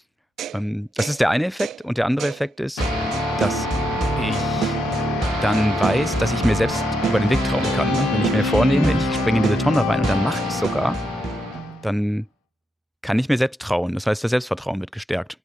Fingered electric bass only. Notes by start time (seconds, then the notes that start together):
2.80 D1
3.11 D1
3.41 D1
3.71 D1
4.01 D1
4.33 D1
4.62 D1
4.91 D1
5.22 D1
5.53 D1
5.82 D1
6.13 D1
6.43 D1
6.73 D1
7.03 B1
7.33 C2
7.63 C2
7.93 C2
8.24 C2
8.54 C2
8.84 C2
9.14 C2
9.45 C2
9.74 A1
10.04 A#1
10.34 A#1
10.64 A#1
10.94 A#1
11.24 A#1
11.54 A#1
11.84 A#1
12.14 A#1